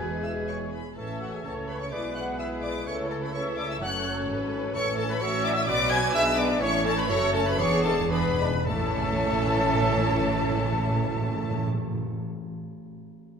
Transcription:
Already playing: clarinet B4, flute G#5, oboe G#5
0.00 double bass section E1, timpani E2, cello section E2, bassoon B2, viola section E3 G#4, french horn section G#3, violin section G#4 B4
0.22 flute E5, trumpet E5, violin section E6
0.47 flute C#5, trumpet C#5, violin section C#6
0.72 flute B4, trumpet B4, violin section B5
0.97 double bass section A1, cello section A2, bassoon E3, french horn section A3 C#4, violin section C#4 A4 A5, flute A4, clarinet A4, trumpet A4, oboe C#5, viola section E5
1.21 flute F#4, trumpet F#4, violin section F#5
1.34 trumpet G#4, flute G#4, violin section G#5
1.44 double bass section C#2, cello section C#3, bassoon E3, violin section C#4 A4 A5, clarinet A4, trumpet A4, flute A4, oboe C#5, viola section C#5
1.68 trumpet B4, flute B4, violin section B5
1.81 trumpet C#5, flute C#5, violin section C#6
1.92 double bass section B1, cello section B2, bassoon E3, french horn section G#3 E4, violin section E4 G#4 D6, clarinet G#4, oboe B4, viola section B4, trumpet D5, flute D5
2.15 flute F#5, trumpet F#5, violin section F#6
2.38 bassoon E3, violin section E4 G#4 E6, clarinet G#4, oboe B4, trumpet E5, flute E5
2.63 flute D5, trumpet D5, violin section D6
2.87 double bass section C#2, cello section C#3, bassoon E3, french horn section A3, violin section E4 A4 C#6, clarinet A4, viola section A4, flute C#5, trumpet C#5, oboe C#5
3.10 trumpet A4, flute A4, violin section A5
3.22 trumpet B4, flute B4, violin section B5
3.34 bassoon E3, violin section E4 A4 C#6, clarinet A4, oboe C#5, trumpet C#5, flute C#5, viola section E5
3.58 trumpet D5, flute D5, violin section D6
3.69 trumpet E5, flute E5, violin section E6
3.81 double bass section F#1, cello section F#2, bassoon F#3, french horn section C#4, violin section C#4 A4 F#6, clarinet A4, oboe C#5, viola section C#5, trumpet F#5, flute F#5
4.29 double bass section G#1, cello section G#2, viola section B4
4.74 double bass section A1, timpani A2, cello section A2, bassoon E3, violin section C#4 A4 C#6, clarinet A4, viola section A4, oboe C#5, flute C#5, trumpet C#5
4.97 french horn section A3 C#4, flute A4, trumpet A4, violin section A5
5.10 trumpet B4, flute B4, violin section B5
5.21 double bass section A1, cello section A2, bassoon F#3, violin section C#4 F#4 C#6, clarinet F#4, oboe C#5, trumpet C#5, flute C#5, viola section E5
5.44 french horn section F#3 C#4, trumpet D5, flute D5, violin section D6
5.56 trumpet E5, flute E5, violin section E6
5.67 double bass section B1, cello section B2, bassoon F#3, violin section B3 F#4 D6, clarinet F#4, oboe B4, trumpet D5, viola section D5, flute D5
5.91 french horn section F#3 B3, trumpet G#5, flute G#5, violin section G#6
6.13 double bass section B1, cello section B2, bassoon G#3, violin section B3 G#4 E6, clarinet D4, oboe B4, viola section B4, trumpet E5, flute E5
6.38 french horn section G#3 B3, trumpet D5, flute D5, violin section D6
6.61 double bass section A1, cello section A2, bassoon A3, violin section C#4 A4 C#6, clarinet E4, viola section C#5, trumpet C#5, oboe C#5, flute C#5
6.85 french horn section A3 C#4, flute A4, trumpet A4, violin section A5
6.97 trumpet B4, flute B4, violin section B5
7.09 double bass section F#1, cello section F#2, bassoon A3, violin section C#4 A4 C#6, clarinet F#4, viola section A4, trumpet C#5, flute C#5, oboe C#5
7.34 french horn section A3 C#4, trumpet A4, flute A4, violin section A5
7.45 trumpet B4, flute B4, violin section B5
7.58 double bass section E1, timpani E2, cello section E2, bassoon B3, violin section D4 G#4 C#6, clarinet G#4, viola section G#4, trumpet C#5, flute C#5, oboe D5
7.68 timpani E2
7.76 timpani E2
7.84 timpani E2, french horn section G#3 D4, trumpet A4, flute A4, violin section A5
7.92 timpani E2
8.01 timpani E2
8.09 timpani E2, bassoon B3, violin section D4 G#4 B5, clarinet G#4, trumpet B4, viola section B4, flute B4, oboe D5
8.17 timpani E2
8.25 timpani E2
8.34 timpani E2
8.39 timpani E2, french horn section G#3 D4
8.51 timpani E2
8.65 double bass section A1, timpani A2, cello section A2, viola section E3 E4, french horn section A3 C#4, bassoon C#4, clarinet A4, trumpet A4, violin section A4 C#5 A5, oboe E5, flute A5
8.74 timpani A2
8.81 timpani A2
8.89 timpani A2
8.96 timpani A2
9.03 timpani A2
9.11 timpani A2
9.18 timpani A2
9.25 timpani A2
9.33 timpani A2
9.40 timpani A2
9.47 timpani A2
9.54 timpani A2
9.61 timpani A2
9.68 timpani A2
9.75 timpani A2
9.82 timpani A2
9.89 timpani A2
9.97 timpani A2
10.04 timpani A2
10.12 timpani A2
10.20 timpani A2
10.28 timpani A2
10.35 timpani A2
10.43 timpani A2
10.50 timpani A2
10.57 timpani A2
10.65 timpani A2
10.72 timpani A2
10.79 timpani A2
10.87 timpani A2
10.93 timpani A2
11.00 timpani A2
11.07 timpani A2
11.15 timpani A2
11.22 timpani A2
11.29 timpani A2
11.36 timpani A2
11.43 timpani A2
11.51 timpani A2
11.58 timpani A2
11.65 timpani A2
11.72 timpani A2
11.80 timpani A2
11.87 timpani A2
11.95 timpani A2
12.02 timpani A2

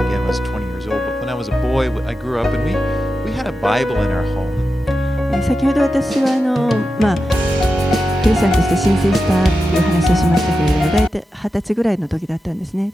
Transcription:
0.00 fingered electric bass B1, grand piano B3 D#4 F#4 B4
0.29 grand piano B3 B4
0.90 grand piano C#4 C#5
1.51 fingered electric bass B1, grand piano D#4 D#5
2.13 fingered electric bass F#1
2.43 fingered electric bass G#1, grand piano A#3 B3 D#4 F#4 D#5
2.74 grand piano C#4 C#5
3.65 grand piano B3 B4
3.95 fingered electric bass G#1, grand piano D#4 D#5
4.57 fingered electric bass B1
4.87 fingered electric bass C#2, grand piano C#4 C#5
5.18 grand piano C#4 C#5
5.33 grand piano F4 F5
5.64 grand piano C#4 C#5
5.79 grand piano C#4 D#4 F4 D#5
6.10 snare
6.25 snare
6.56 high tom
6.69 grand piano C#4 C#5, mid tom
7.01 floor tom
7.16 floor tom
7.30 fingered electric bass F#1, overdriven electric guitar F#3 C#4 G#4 A#4, grand piano G#3 A#3 C#4 F#4 C#5, kick, crash, shaker
7.47 shaker
7.60 grand piano F#4 F#5, kick, ride, shaker
7.78 fingered electric bass F#1, shaker
7.91 overdriven electric guitar F#3 C#4 G#4 A#4, grand piano F#4 F#5, snare, ride, shaker
8.08 shaker
8.23 grand piano G#3 A#3 F#4, overdriven electric guitar C#4 G#4 A#4, kick, ride, shaker
8.36 grand piano F4 F5, shaker
8.51 grand piano F#4 F#5, kick, ride, shaker
8.70 shaker
8.84 fingered electric bass F#1, overdriven electric guitar C#4 G#4 A#4, ride, shaker
9.01 shaker
9.12 overdriven electric guitar F#3 C#4 G#4, grand piano D#4 D#5, snare, ride, shaker
9.17 overdriven electric guitar A#4
9.31 shaker
9.45 fingered electric bass D#2, overdriven electric guitar D#3 F#3 D#4 F4 A#4, grand piano F#3 D#4 F4, kick, crash
9.61 shaker
9.74 grand piano D#4 D#5, ride, shaker
9.91 shaker
10.04 grand piano F#3 F#5, kick, ride, shaker
10.22 fingered electric bass D#2, shaker
10.34 overdriven electric guitar F#3 D#4 F4, grand piano F#3 F#5, snare, ride, shaker
10.38 overdriven electric guitar A#4
10.51 shaker
10.67 overdriven electric guitar D#4 F4 A#4, kick, ride, shaker
10.80 grand piano F4 F5, shaker
10.96 grand piano F#3 F#5, kick, ride, shaker

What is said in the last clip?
again when I was 20 years old, but when I was a boy, I grew up and we, we had a Bible in our home. えー先ほど私はあの、まあ、クリスチャンとして申請したっていう話をしましたけれども大体二十歳ぐらいの時だったんですね。